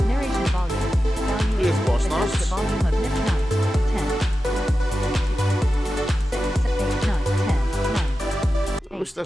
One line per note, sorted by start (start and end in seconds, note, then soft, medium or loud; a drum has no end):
0.00 0.32 C4 loud
0.00 0.32 E4 medium
0.00 0.32 G4 loud
0.23 0.39 G1 loud
0.23 open hi-hat loud
0.23 cabasa medium
0.34 0.47 C4 medium
0.34 0.47 E4 medium
0.34 0.47 G4 loud
0.34 0.47 G4 medium
0.34 closed hi-hat medium
0.34 cabasa soft
0.46 kick loud
0.46 clap loud
0.46 closed hi-hat medium
0.46 ride medium
0.46 cabasa soft
0.58 closed hi-hat soft
0.70 0.86 G1 loud
0.70 1.02 C4 medium
0.70 1.02 E4 medium
0.70 1.02 A4 medium
0.70 open hi-hat loud
0.70 cabasa medium
0.81 closed hi-hat medium
0.81 cabasa soft
0.93 kick loud
0.93 closed hi-hat medium
0.93 ride medium
0.93 cabasa soft
1.05 1.38 C4 loud
1.05 1.38 E4 medium
1.05 1.38 A4 loud
1.16 1.33 G1 loud
1.16 open hi-hat loud
1.16 cabasa medium
1.28 closed hi-hat medium
1.28 cabasa soft
1.40 1.60 E4 medium
1.40 1.60 A4 medium
1.40 kick loud
1.40 clap loud
1.40 closed hi-hat medium
1.40 ride medium
1.40 cabasa soft
1.52 closed hi-hat soft
1.63 1.80 G2 medium
1.63 1.84 C4 medium
1.63 1.84 E4 medium
1.63 1.84 A4 loud
1.63 1.84 A4 medium
1.63 open hi-hat loud
1.63 cabasa medium
1.75 closed hi-hat medium
1.75 cabasa soft
1.87 2.19 C4 loud
1.87 2.19 E4 medium
1.87 2.19 G4 loud
1.87 kick loud
1.87 closed hi-hat medium
1.87 ride medium
1.87 cabasa soft
1.99 closed hi-hat soft
2.10 2.27 G1 loud
2.10 open hi-hat loud
2.10 cabasa medium
2.22 2.35 C4 medium
2.22 2.35 E4 medium
2.22 2.35 G4 medium
2.22 closed hi-hat medium
2.22 cabasa soft
2.34 kick loud
2.34 clap loud
2.34 closed hi-hat medium
2.34 ride medium
2.34 cabasa soft
2.45 closed hi-hat soft
2.57 2.74 G1 loud
2.57 2.89 C4 medium
2.57 2.89 E4 medium
2.57 2.89 A4 medium
2.57 open hi-hat loud
2.57 cabasa medium
2.69 closed hi-hat soft
2.69 cabasa soft
2.81 kick loud
2.81 closed hi-hat medium
2.81 ride medium
2.81 cabasa soft
2.92 3.25 C4 loud
2.92 3.25 E4 medium
2.92 3.25 A4 loud
3.04 3.20 G1 loud
3.04 open hi-hat loud
3.04 cabasa medium
3.16 clap soft
3.16 closed hi-hat soft
3.16 cabasa soft
3.27 3.47 C4 medium
3.27 3.47 E4 medium
3.27 3.47 A4 medium
3.27 kick loud
3.27 clap loud
3.27 closed hi-hat medium
3.27 ride medium
3.27 cabasa soft
3.39 closed hi-hat soft
3.51 3.67 G2 medium
3.51 3.71 C4 medium
3.51 3.72 E4 medium
3.51 3.71 A4 loud
3.51 3.71 A4 medium
3.51 open hi-hat loud
3.51 cabasa medium
3.63 closed hi-hat medium
3.63 cabasa soft
3.74 4.07 D4 loud
3.74 4.07 F#4 medium
3.74 4.07 A4 loud
3.74 kick loud
3.74 closed hi-hat medium
3.74 ride medium
3.74 cabasa soft
3.98 4.14 G1 loud
3.98 open hi-hat loud
3.98 cabasa medium
4.09 4.22 D4 medium
4.09 4.22 F#4 medium
4.09 4.22 A4 medium
4.09 closed hi-hat medium
4.09 cabasa soft
4.21 kick loud
4.21 clap loud
4.21 closed hi-hat medium
4.21 ride medium
4.21 cabasa soft
4.33 closed hi-hat soft
4.45 4.61 G1 loud
4.45 4.77 D4 medium
4.45 4.77 F#4 medium
4.45 4.77 B4 medium
4.45 open hi-hat loud
4.45 cabasa medium
4.56 closed hi-hat soft
4.56 cabasa soft
4.68 kick loud
4.68 closed hi-hat medium
4.68 ride medium
4.68 cabasa soft
4.80 5.13 D4 medium
4.80 5.13 F#4 medium
4.80 5.13 B4 loud
4.92 5.08 G1 loud
4.92 open hi-hat loud
4.92 cabasa medium
5.03 closed hi-hat medium
5.03 cabasa soft
5.15 5.35 D4 medium
5.15 5.35 F#4 medium
5.15 5.35 B4 medium
5.15 kick loud
5.15 clap loud
5.15 closed hi-hat medium
5.15 ride medium
5.15 cabasa soft
5.27 closed hi-hat soft
5.38 5.55 G2 medium
5.38 5.59 D4 medium
5.38 5.59 F#4 medium
5.38 5.59 B4 loud
5.38 5.59 B4 medium
5.38 open hi-hat loud
5.38 cabasa medium
5.50 closed hi-hat medium
5.50 cabasa soft
5.62 5.94 D4 loud
5.62 5.94 F#4 medium
5.62 5.94 A4 loud
5.62 kick loud
5.62 closed hi-hat medium
5.62 ride medium
5.62 cabasa soft
5.74 closed hi-hat soft
5.85 6.02 G1 medium
5.85 open hi-hat loud
5.85 cabasa medium
5.97 6.10 D4 medium
5.97 6.10 F#4 medium
5.97 6.10 A4 medium
5.97 closed hi-hat medium
5.97 cabasa soft
6.09 kick loud
6.09 clap loud
6.09 closed hi-hat medium
6.09 ride medium
6.09 cabasa soft
6.21 closed hi-hat soft
6.32 6.49 G1 loud
6.32 6.65 D4 medium
6.32 6.64 F#4 medium
6.32 6.64 B4 medium
6.32 6.65 B4 medium
6.32 open hi-hat loud
6.32 cabasa medium
6.44 closed hi-hat medium
6.44 cabasa soft
6.56 kick loud
6.56 closed hi-hat medium
6.56 ride medium
6.56 cabasa soft
6.67 7.00 D4 loud
6.67 7.00 F#4 medium
6.67 7.00 B4 loud
6.79 6.95 G1 loud
6.79 open hi-hat loud
6.79 cabasa medium
6.91 clap soft
6.91 closed hi-hat medium
6.91 cabasa soft
7.02 7.22 B4 medium
7.02 kick loud
7.02 clap loud
7.02 closed hi-hat medium
7.02 ride medium
7.02 cabasa soft
7.14 closed hi-hat soft
7.26 7.42 G2 medium
7.26 7.47 D4 medium
7.26 7.47 F#4 medium
7.26 7.46 B4 medium
7.26 7.47 B4 loud
7.26 open hi-hat loud
7.26 cabasa medium
7.38 closed hi-hat medium
7.38 cabasa medium
7.49 7.82 E4 loud
7.49 7.82 G4 loud
7.49 7.82 B4 loud
7.49 kick loud
7.49 closed hi-hat medium
7.49 ride medium
7.49 cabasa soft
7.73 7.89 G1 loud
7.73 open hi-hat loud
7.73 cabasa medium
7.84 7.97 E4 medium
7.84 7.97 G4 medium
7.84 7.97 B4 medium
7.84 closed hi-hat medium
7.84 cabasa soft
7.96 kick loud
7.96 clap loud
7.96 closed hi-hat medium
7.96 ride medium
7.96 cabasa soft
8.08 closed hi-hat soft
8.20 8.36 G1 loud
8.20 8.52 E4 medium
8.20 8.52 G4 medium
8.20 8.52 D5 medium
8.20 open hi-hat loud
8.20 cabasa medium
8.31 closed hi-hat medium
8.31 cabasa soft
8.43 kick loud
8.43 closed hi-hat medium
8.43 ride medium
8.43 cabasa soft
8.55 8.79 E4 loud
8.55 8.79 G4 medium
8.55 8.79 D5 loud
8.66 8.79 G1 loud
8.66 open hi-hat loud
8.66 cabasa medium